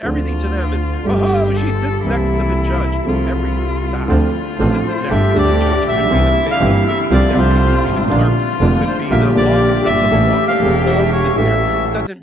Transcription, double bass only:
\new Staff \with { instrumentName = "Double bass" } { \clef bass \time 4/4 \key d \minor \tempo 4 = 119 d,2 g,,2 | c,2 c,2 | d,8 r8 a,,8 r8 g,,8 d,4 bes,,8 | c,8 r8 g,,8 r8 c,8 c,4 gis,,8 |
bes,,8 r8 f,,8 r8 bes,,8 bes,,4 g,,8 | a,,8 r8 e,,4. a,,4. | }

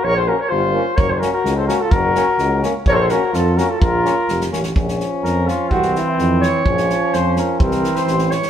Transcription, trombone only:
\new Staff \with { instrumentName = "Trombone" } { \time 2/4 \tempo 4 = 127 r8 des'8 r8 des'8 | r8 des'8 r8 des'8 | r8 des'8 r8 des'8 | r8 des'8 r8 des'8 |
r8 des'8 r8 des'8 | des'2 | c'2 | des'2 |
c'4. r8 | }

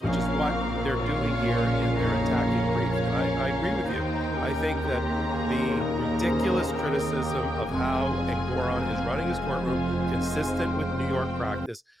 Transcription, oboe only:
\new Staff \with { instrumentName = "Oboe" } { \time 4/4 \key bes \dorian \tempo 4 = 62 f''8 r8 f''4 bes''4 aes''4 | g''2 ees''4. r8 | f''2 f''2 | }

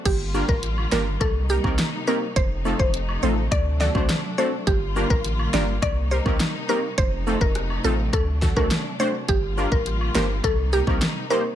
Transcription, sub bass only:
\new Staff \with { instrumentName = "Sub bass" } { \clef bass \time 4/4 \key g \minor \tempo 4 = 104 g,,8. a,,8. g,,8 c,8. c,16 r4 | f,,8. f,,8. a,,8 d,8. c,16 r4 | g,,8. a,,8. g,,8 c,8. c,16 r4 | f,,8. f,,8. a,,8 d,8. c,16 r4 |
g,,8. a,,8. g,,8 c,8. c,16 r4 | }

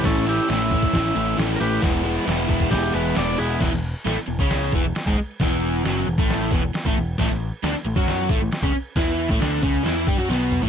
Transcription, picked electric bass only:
\new Staff \with { instrumentName = "Picked electric bass" } { \clef bass \time 4/4 \key a \major \tempo 4 = 135 a,,4 a,,4 a,,8 a,,8 a,,8 a,,8 | e,,4 e,,8 e,,8 e,,8 e,,8 e,,8 e,,8 | e,,16 e,,8 r16 a,,16 r16 e,,16 cis,8. e,,16 e,,16 r16 gis,,16 r8 | e,,4 fis,,8 e,,16 a,,8. e,,16 e,,16 r16 a,,16 e,,8 |
a,,16 a,,8 r16 d,16 r16 a,,16 fis,8. a,,16 a,,16 r16 cis,16 r8 | e,8. a,,16 d,8 cis,8 e,8 g,16 fis,16 b,,8. a,,16 | }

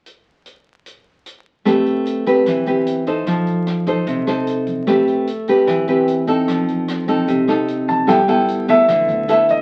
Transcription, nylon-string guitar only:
\new Staff \with { instrumentName = "Nylon-string guitar" } { \time 4/4 \key a \dorian \tempo 4 = 150 << { r1 | <c' g' b'>4. <c' g' b'>4 <c' g' b'>4 <ees' a' c''>8~ | <ees' a' c''>4. <ees' a' c''>4 <ees' a' c''>4. | <c' g' b'>4 r8 <c' g' b'>4 <c' g' b'>4 <c' ees' a'>8~ |
<c' ees' a'>4. <c' ees' a'>4 <c' ees' a'>4. | <b e' a'>8 <b e' a'>4 <b e' a'>4. <b e' a'>4 | } \\ { r1 | a2 e2 | f2 c2 | a2 e2 |
f2 c2 | g2 d2 | } >> }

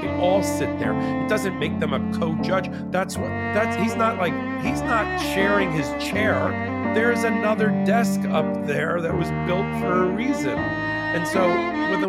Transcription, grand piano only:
\new Staff \with { instrumentName = "Grand piano" } { \time 4/4 \key g \minor \tempo 4 = 79 fis,,4 <d a c'>4 fis,4 <d a c'>4 | g,,4 <g bes>4 d,4 <a c'>4 | g,4 <g bes d'>4 d4 <g bes d'>4 | ees,4 <bes d'>4 a,,4 <a c'>4 | }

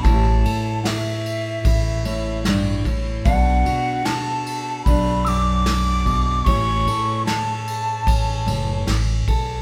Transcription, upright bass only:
\new Staff \with { instrumentName = "Upright bass" } { \clef bass \time 4/4 \key b \minor \tempo 4 = 75 a,,8 a,4. a,,2 | b,,8 b,4. b,,2 | a,,8 a,4. a,,8 fis,,8 a,,8 b,,8 | }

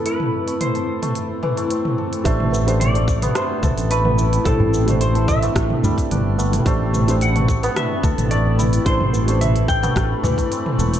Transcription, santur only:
\new Staff \with { instrumentName = "Santur" } { \time 4/4 \key a \minor \tempo 4 = 109 e'16 r8 a8 a'16 r16 a16 r8 e16 a16 c'16 r16 a'16 r16 | a16 r8 c'8 a16 r16 b16 r8 a'8 a16 r16 e'16 r16 | e'16 r8 a8 a'16 r16 a16 r8 g8 d'16 r16 a16 r16 | a16 r8 c'8 a16 r16 b16 r8 a'8 a16 r16 e'16 r16 |
e'16 r8 a8 a'16 r16 a16 r8 e16 a16 c'16 r16 a'16 r16 | }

